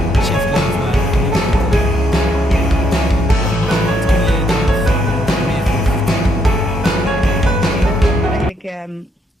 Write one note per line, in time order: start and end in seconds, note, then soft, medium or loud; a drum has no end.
0.00 0.12 F1 medium
0.00 0.14 F#3 medium
0.00 0.15 B3 medium
0.00 0.15 E4 medium
0.00 0.17 G#4 medium
0.14 0.32 F#1 loud
0.14 0.54 F#2 medium
0.14 0.55 C#3 loud
0.14 0.36 F#3 loud
0.14 0.35 A3 loud
0.14 0.36 C#4 loud
0.14 0.34 G#4 loud
0.14 0.34 A4 loud
0.14 kick loud
0.14 open hi-hat medium
0.34 0.53 F#1 medium
0.34 0.53 F#3 medium
0.34 0.53 A3 medium
0.34 0.55 C#4 medium
0.34 0.56 G#4 medium
0.34 0.55 C#5 loud
0.53 0.72 F#1 medium
0.53 0.74 F#3 medium
0.53 0.74 A3 medium
0.53 0.74 C#4 medium
0.53 0.73 G#4 loud
0.53 0.84 A4 loud
0.53 snare loud
0.53 open hi-hat medium
0.74 0.92 F#1 medium
0.74 0.92 F#3 medium
0.74 0.93 A3 medium
0.74 0.95 C#4 medium
0.74 0.94 G#4 medium
0.85 0.93 F#4 medium
0.93 1.11 F#1 loud
0.93 1.33 F#2 loud
0.93 1.33 C#3 loud
0.93 1.14 F#3 loud
0.93 1.13 A3 loud
0.93 1.14 C#4 loud
0.93 1.34 G#4 medium
0.93 1.12 G#4 loud
0.93 kick medium
0.93 open hi-hat medium
1.13 1.31 F#1 loud
1.13 1.32 F#3 medium
1.13 1.33 A3 medium
1.13 1.34 C#4 medium
1.13 1.34 G#4 medium
1.13 kick medium
1.32 1.51 F#1 medium
1.32 1.72 F#3 medium
1.32 1.72 A3 medium
1.32 1.74 C#4 medium
1.32 1.73 G#4 medium
1.32 1.52 A4 loud
1.32 snare loud
1.32 open hi-hat medium
1.53 1.70 C2 medium
1.53 1.74 A4 loud
1.53 kick medium
1.71 1.90 C#2 loud
1.71 2.13 C#3 medium
1.71 2.12 G#3 medium
1.71 1.94 C#4 loud
1.71 1.93 E4 loud
1.71 3.06 G#4 loud
1.71 1.92 G#4 loud
1.71 kick loud
1.71 open hi-hat medium
1.93 2.10 C#2 medium
1.93 2.14 C#4 medium
1.93 2.15 E4 medium
1.93 2.14 G#4 medium
2.12 2.30 C#2 medium
2.12 2.52 G#3 medium
2.12 2.35 C#4 medium
2.12 2.34 E4 medium
2.12 2.33 G#4 loud
2.12 snare loud
2.12 open hi-hat medium
2.32 2.49 C#2 medium
2.32 2.53 C#4 medium
2.32 2.55 E4 medium
2.32 2.54 G#4 medium
2.51 2.69 C#2 loud
2.51 2.92 C#3 loud
2.51 2.91 G#3 loud
2.51 2.74 C#4 loud
2.51 2.74 E4 loud
2.51 kick medium
2.51 open hi-hat medium
2.55 2.72 G#4 loud
2.71 2.89 C#2 loud
2.71 2.93 E4 medium
2.71 2.93 G#4 medium
2.71 kick medium
2.75 2.92 C#4 medium
2.91 3.09 C#2 medium
2.91 3.30 G#3 medium
2.91 3.30 C#4 medium
2.91 3.32 E4 medium
2.91 3.31 G#4 medium
2.91 snare loud
2.91 open hi-hat medium
3.11 3.28 C#2 medium
3.11 kick medium
3.29 3.48 A1 loud
3.29 3.70 A2 medium
3.29 4.09 E3 loud
3.29 3.51 A3 medium
3.29 3.50 C#4 medium
3.29 3.50 E4 loud
3.29 3.70 A4 loud
3.29 kick loud
3.29 crash loud
3.33 3.48 A4 loud
3.50 3.67 A1 loud
3.50 3.68 A3 medium
3.50 3.69 C#4 medium
3.50 3.70 E4 medium
3.50 3.70 A4 medium
3.68 3.88 A1 medium
3.68 3.91 A3 medium
3.68 3.90 C#4 medium
3.68 3.90 E4 medium
3.68 3.89 A4 loud
3.68 3.89 B4 loud
3.68 snare loud
3.68 open hi-hat medium
3.87 4.07 A1 medium
3.87 4.09 E4 medium
3.87 4.09 A4 medium
3.87 4.05 C#5 loud
3.91 4.09 A3 medium
3.91 4.09 C#4 medium
4.07 4.26 A1 loud
4.07 4.48 A2 loud
4.07 4.49 E3 loud
4.07 4.30 A3 loud
4.07 4.30 C#4 loud
4.07 4.29 E4 loud
4.07 4.26 C#5 loud
4.07 kick loud
4.07 open hi-hat medium
4.11 4.29 A4 loud
4.27 4.46 A1 loud
4.27 4.49 E4 medium
4.27 4.50 A4 medium
4.27 4.48 B4 medium
4.27 kick medium
4.31 4.48 A3 medium
4.31 4.48 C#4 medium
4.46 4.65 A1 loud
4.46 4.87 A3 medium
4.46 4.87 C#4 medium
4.46 4.69 A4 loud
4.46 snare loud
4.46 open hi-hat medium
4.51 4.87 E4 medium
4.51 4.88 A4 medium
4.68 4.85 G1 medium
4.68 4.86 C#5 loud
4.68 kick medium
4.86 5.05 G#1 loud
4.86 5.27 G#2 medium
4.86 5.28 E3 medium
4.86 5.09 F#3 loud
4.86 5.08 B3 loud
4.86 5.07 E4 loud
4.86 5.07 G#4 medium
4.86 5.05 B4 loud
4.86 kick loud
4.86 open hi-hat medium
5.06 5.25 G#1 loud
5.06 5.28 F#3 medium
5.06 5.28 B3 medium
5.06 5.29 E4 medium
5.06 5.29 G#4 medium
5.06 5.62 B4 medium
5.27 5.45 G#1 medium
5.27 5.49 F#3 medium
5.27 5.47 B3 medium
5.27 5.47 E4 medium
5.27 5.47 G#4 medium
5.27 snare loud
5.27 open hi-hat medium
5.47 5.65 G#1 medium
5.47 5.66 F#3 medium
5.47 5.66 B3 medium
5.47 5.66 E4 medium
5.47 5.67 G#4 medium
5.66 5.84 G#1 loud
5.66 6.06 G#2 loud
5.66 6.06 E3 loud
5.66 5.87 F#3 loud
5.66 5.86 B3 loud
5.66 5.86 E4 loud
5.66 5.86 G#4 loud
5.66 kick medium
5.66 open hi-hat medium
5.86 6.04 G#1 loud
5.86 6.05 F#3 medium
5.86 6.06 B3 medium
5.86 6.07 E4 medium
5.86 6.08 G#4 medium
5.86 kick medium
6.06 6.23 G#1 medium
6.06 6.45 F#3 medium
6.06 6.45 B3 medium
6.06 6.45 E4 medium
6.06 6.48 G#4 medium
6.06 snare loud
6.06 open hi-hat medium
6.25 6.43 G#1 medium
6.25 kick medium
6.45 6.62 F#1 loud
6.45 6.85 F#2 medium
6.45 6.85 C#3 medium
6.45 6.67 F#3 loud
6.45 6.66 A3 loud
6.45 6.66 C#4 loud
6.45 6.64 G#4 loud
6.45 6.86 A4 loud
6.45 kick loud
6.45 open hi-hat medium
6.65 6.83 F#1 medium
6.65 6.83 F#3 medium
6.65 6.84 A3 medium
6.65 6.86 C#4 medium
6.65 6.86 G#4 medium
6.84 7.02 F#1 medium
6.84 7.06 F#3 medium
6.84 7.05 A3 medium
6.84 7.05 C#4 medium
6.84 7.04 G#4 medium
6.84 7.02 B4 loud
6.84 snare loud
6.84 open hi-hat medium
7.04 7.22 F#1 medium
7.04 7.24 F#3 medium
7.04 7.24 A3 medium
7.04 7.26 C#4 medium
7.04 7.25 G#4 medium
7.04 7.24 C#5 loud
7.23 7.41 F#1 loud
7.23 7.63 F#2 loud
7.23 7.64 C#3 loud
7.23 7.44 F#3 loud
7.23 7.43 A3 loud
7.23 7.44 C#4 loud
7.23 7.42 G#4 loud
7.23 7.45 C#5 loud
7.23 kick medium
7.23 open hi-hat medium
7.43 7.61 F#1 loud
7.43 7.61 F#3 medium
7.43 7.61 A3 medium
7.43 7.63 C#4 medium
7.43 7.63 G#4 medium
7.43 7.85 B4 loud
7.43 kick loud
7.62 7.81 F#1 medium
7.62 8.01 F#3 medium
7.62 8.01 A3 medium
7.62 8.04 C#4 medium
7.62 8.02 G#4 medium
7.62 snare loud
7.62 open hi-hat medium
7.81 7.99 F#1 medium
7.81 8.04 A4 medium
7.81 kick medium
8.02 8.20 C#2 loud
8.02 8.41 C#3 loud
8.02 8.23 G#3 medium
8.02 8.22 C#4 loud
8.02 8.21 E4 loud
8.02 8.23 G#4 loud
8.02 kick loud
8.02 snare medium
8.21 8.39 C#2 medium
8.21 8.41 G#3 medium
8.21 8.42 C#4 medium
8.21 8.42 E4 medium
8.21 8.49 F#4 medium
8.40 8.49 C#2 medium
8.40 8.49 C#3 medium
8.40 8.49 G#3 medium
8.40 8.49 C#4 medium
8.40 8.49 E4 medium
8.40 high tom medium